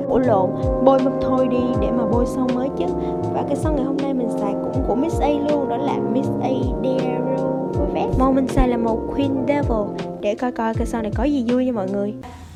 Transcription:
0.04 tuba D#2, trombone D#3, euphonium C4, french horn section F#4, flugelhorn C5
2.52 tuba F2, trombone D#3, euphonium F4, french horn section F#4, flugelhorn A4
3.76 euphonium D#4
4.15 trombone D#3, euphonium C4, french horn section F#4, flugelhorn A4
4.97 tuba A#1, trombone C#3, euphonium A#3, french horn section F4, flugelhorn A#4
5.80 tuba C#2, euphonium G#3
6.64 tuba D#2, trombone D#3, euphonium F#3, french horn section F#4, flugelhorn A#4
7.55 tuba F1, trombone C#3, euphonium F#3, french horn section F4, flugelhorn A#4
8.45 trombone C3, euphonium F3, french horn section F4, flugelhorn A#4
8.91 trombone C#3
9.35 tuba F1, trombone D#3, french horn section F4, flugelhorn A4
9.82 trombone F3

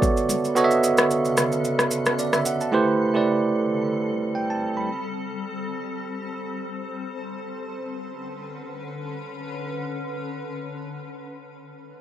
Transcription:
Already playing: ambient pad C#3 D3 A4, tine electric piano B3 F#4 A4 C#5 D5 E5
0.02 kick, high conga, shaker
0.17 shaker
0.29 high conga, shaker
0.45 shaker
0.55 tine electric piano B3 F#4 A4 C#5 D#5, shaker
0.64 tine electric piano E5
0.71 shaker
0.84 shaker
0.97 cross-stick, shaker
1.11 shaker
1.25 shaker
1.37 cross-stick, shaker
1.52 shaker
1.65 shaker
1.79 cross-stick, shaker
1.91 shaker
2.06 cross-stick, shaker
2.19 tine electric piano D5, shaker
2.33 tine electric piano E5, cross-stick, shaker
2.46 tine electric piano F#5, shaker
2.61 tine electric piano A5, shaker
2.72 ambient pad G3 C4, tine electric piano A3 E4 G4 B4 C5
3.14 tine electric piano A3 E4 G4 B4 D5
4.35 tine electric piano G5
4.50 tine electric piano A5
4.77 tine electric piano B5
4.88 ambient pad C5
7.05 ambient pad D3 C#4 A4 B4

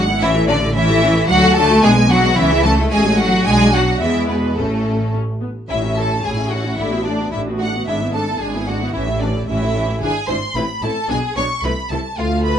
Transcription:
Already playing: double bass section G#1, violin section F#5
0.08 viola section B3 E4
0.21 double bass section A1, viola section E3 C#4, cello section E3, violin section E4 E5
0.34 viola section A3 E4
0.47 cello section D3, viola section E3 C#4, violin section D4 D5
0.61 viola section A3 E4
0.74 viola section E3 C#4, cello section E3, violin section E4 E5
0.88 viola section A3 E4
1.02 viola section E3 C#4
1.15 viola section A3 E4
1.28 double bass section D2, cello section F#3, viola section F#3 D4, violin section F#4 F#5
1.42 viola section A3 F#4
1.55 viola section F#3 D4, cello section A3, violin section A4 A5
1.69 viola section A3 F#4
1.82 double bass section B1, cello section G#3, viola section B3 D4, violin section G#4 G#5
1.95 viola section G#3 B3
2.08 cello section F#3, viola section B3 D4, violin section F#4 F#5
2.22 viola section G#3 B3
2.36 double bass section C#2, viola section E3 C#4, cello section E3, violin section E4 E5
2.50 viola section G#3 E4
2.63 viola section E3 C#4, cello section A3, violin section A4 A5
2.77 viola section G#3 E4
2.90 double bass section A1, cello section G#3, viola section A3 C#4, violin section G#4 G#5
3.04 viola section F#3 A3
3.18 cello section F#3, viola section A3 C#4, violin section F#4 F#5
3.32 viola section F#3 A3
3.45 double bass section B1, viola section F#3 D4, cello section G#3, violin section G#4 G#5
3.73 cello section F#3, violin section F#4 F#5
4.00 double bass section E2, cello section E3, viola section G#3 B3, violin section E4 E5
4.28 cello section B2, violin section B3 B4
4.56 double bass section A1, cello section A2, violin section A3 A4, viola section A3 C#4
5.13 viola section C#4
5.40 viola section B3
5.69 double bass section A1, cello section A2, viola section C#4 E4, violin section E4 E5
5.83 viola section C#4 E4
5.96 viola section C#4 E4, violin section A4 A5
6.10 viola section C#4 E4
6.23 double bass section A1, cello section A2, viola section C#4 E4, violin section G#4 G#5
6.37 viola section C#4 E4
6.51 viola section C#4 E4, violin section F#4 F#5
6.65 viola section C#4 E4
6.78 double bass section A1, cello section A2, viola section A3 D4, violin section E4 E5
6.91 viola section B3 F#4
7.05 viola section A3 D4, violin section D4 D5
7.19 viola section B3 F#4
7.32 double bass section A1, cello section A2, viola section A3 D4, violin section E4 E5
7.47 viola section B3 F#4
7.59 viola section A3 D4, violin section F#4 F#5
7.75 viola section B3 F#4
7.87 double bass section G#1, cello section G#2, viola section G#3 D4, violin section E4 E5
8.01 viola section B3 E4
8.13 viola section G#3 D4, violin section A4 A5
8.27 viola section B3 E4
8.41 double bass section G#1, cello section G#2, viola section G#3 D4, violin section G#4 G#5
8.54 viola section B3 E4
8.68 viola section G#3 D4, violin section F#4 F#5
8.81 viola section B3 E4
8.93 double bass section A1, cello section A2, viola section E3 C#4, violin section E4 E5
9.08 viola section A3 E4
9.20 viola section E3 C#4, violin section D4 D5
9.35 viola section A3 E4
9.48 double bass section A1, cello section A2, viola section E3 C#4, violin section E4 E5
9.62 viola section A3 E4
9.75 viola section E3 C#4
9.88 viola section A3 E4
10.02 double bass section G#1, cello section G#2, viola section D4 E4, violin section G#4 G#5
10.28 double bass section G#1, cello section G#2, viola section D4 E4, violin section C5 C6
10.55 double bass section A1, cello section A2, viola section C4 E4, violin section B4 B5
10.82 double bass section A1, cello section A2, viola section C4 E4, violin section A4 A5
11.09 double bass section B1, cello section B2, viola section B3 D4, violin section G#4 G#5
11.36 double bass section B1, cello section B2, viola section B3 D4, violin section C#5 C#6
11.63 double bass section C2, cello section C3, viola section A3 E4, violin section B4 B5
11.90 double bass section C2, cello section C3, viola section A3 E4, violin section A4 A5
12.16 double bass section D2, cello section D2, viola section A3 F4, violin section F4 F5
12.46 violin section B4 B5

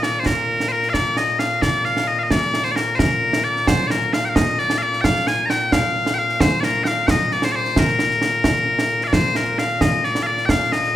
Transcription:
Already playing: bagpipes A#2
0.03 bagpipes D5, snare
0.20 bagpipes C5
0.26 bagpipes A#4, concert bass drum, snare
0.60 snare
0.68 bagpipes A#4 C5
0.83 snare
0.89 bagpipes F5
0.93 bagpipes D5, concert bass drum, snare
1.17 bagpipes D#5, snare
1.39 bagpipes F5, snare
1.62 bagpipes D5, concert bass drum, snare
1.85 bagpipes F5, snare
1.97 snare
2.08 bagpipes D#5
2.19 bagpipes F5
2.23 bagpipes D#5
2.31 bagpipes D5, concert bass drum, snare
2.42 snare
2.54 snare
2.64 bagpipes C5, snare
2.71 bagpipes D5
2.76 bagpipes A#4, snare
2.95 bagpipes A#4 C5, concert bass drum, snare
3.33 snare
3.44 bagpipes D5
3.56 snare
3.67 bagpipes C5, concert bass drum, snare
3.87 bagpipes A#4 D5, snare
4.13 bagpipes F5, snare
4.25 bagpipes G5
4.29 bagpipes F5
4.36 bagpipes D#5, concert bass drum, snare
4.59 bagpipes D5, snare
4.70 snare
4.78 bagpipes F5
4.83 bagpipes D5
4.93 snare
5.01 bagpipes F5 G5, concert bass drum, snare
5.16 snare
5.27 bagpipes G#5, snare
5.46 bagpipes G5 A#5
5.50 snare
5.72 bagpipes F5, concert bass drum, snare
6.06 snare
6.14 bagpipes G5
6.19 bagpipes F5
6.29 snare
6.40 bagpipes C5, concert bass drum, snare
6.60 bagpipes A#4 D5, snare
6.84 bagpipes F5 G5, snare
7.07 bagpipes D#5 G5, concert bass drum, snare
7.31 bagpipes D5, snare
7.42 bagpipes C5, snare
7.52 bagpipes C5 D5
7.65 snare
7.76 bagpipes A#4, concert bass drum, snare
7.88 snare
7.99 snare
8.10 snare
8.21 snare
8.44 concert bass drum, snare
8.79 snare
9.01 bagpipes F5, snare
9.08 bagpipes D5
9.13 bagpipes C5, concert bass drum, snare
9.35 bagpipes A#4, snare
9.58 bagpipes F5, snare
9.81 bagpipes D#5, concert bass drum, snare
10.04 bagpipes D5, snare
10.15 snare
10.23 bagpipes D5 F5
10.38 snare
10.46 bagpipes G5, concert bass drum, snare
10.50 bagpipes F5
10.61 snare
10.72 bagpipes D#5, snare
10.83 snare

